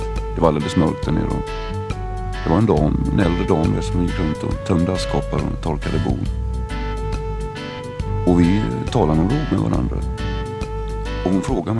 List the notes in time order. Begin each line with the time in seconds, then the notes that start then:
Already playing: G#1 A4
0.00 cross-stick, closed hi-hat
0.16 kick, cross-stick, closed hi-hat
0.44 muted clean electric guitar stroke, closed hi-hat
0.60 B3 D4 A4 B4, closed hi-hat
0.87 closed hi-hat
1.03 F#1 A4, kick, closed hi-hat
1.30 closed hi-hat
1.47 E1 C#4 E4 A4, closed hi-hat
1.74 closed hi-hat
1.90 F#1 F#4, kick, cross-stick, closed hi-hat
2.17 closed hi-hat
2.33 C#4 E4 A4, closed hi-hat
2.61 closed hi-hat
2.77 B1 A4, kick, closed hi-hat
3.05 closed hi-hat
3.20 A1 B3 D4 A4, closed hi-hat
3.48 closed hi-hat
3.64 G#1, kick, cross-stick, closed hi-hat
3.92 muted clean electric guitar stroke, closed hi-hat
4.08 B3 D4 A4 B4, closed hi-hat
4.35 closed hi-hat
4.51 C#5, kick, closed hi-hat
4.79 closed hi-hat
4.95 F#1 C#4 E4 A4, closed hi-hat
5.22 closed hi-hat
5.38 F#1, kick, cross-stick, closed hi-hat
5.65 closed hi-hat
5.82 C#4 E4 A4, open hi-hat
6.09 kick, closed hi-hat
6.26 B1 A4, kick, closed hi-hat
6.53 B2 F#3, closed hi-hat
6.69 G#1 A3 B3 D4 A4, closed hi-hat
6.97 B2 F#3, closed hi-hat
7.13 kick, cross-stick, closed hi-hat
7.40 B2 F#3, muted clean electric guitar stroke, closed hi-hat
7.55 A3 B3 D4 A4 B4, closed hi-hat
7.84 B2 F#3, closed hi-hat
8.00 F#1 A4, kick, closed hi-hat
8.27 F#2 C#3, closed hi-hat
8.43 E1 F#3 A3 C#4 E4 A4, closed hi-hat
8.71 A3 E4, closed hi-hat
8.87 F#1 F#4, kick, cross-stick, closed hi-hat
9.14 F#2 C#3, closed hi-hat
9.30 F#3 A3 C#4 E4 A4, closed hi-hat
9.58 F#2 C#3, closed hi-hat
9.74 B1 A4, kick, closed hi-hat
10.02 B2 F#3, closed hi-hat
10.18 A1 A3 B3 D4 F#4 A4, closed hi-hat
10.45 B2 F#3, closed hi-hat
10.61 G#1, kick, cross-stick, closed hi-hat
10.89 B2 F#3, muted clean electric guitar stroke, closed hi-hat
11.05 A3 B3 D4 F#4 A4 B4, closed hi-hat
11.32 B2 F#3, closed hi-hat
11.48 A4, kick, closed hi-hat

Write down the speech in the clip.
Det var alldeles mörkt där nere och det var en dam, en äldre dam där som gick runt och tömde askkoppar och torkade bord. Och vi eh, talade om ro med varandra. Och hon frågade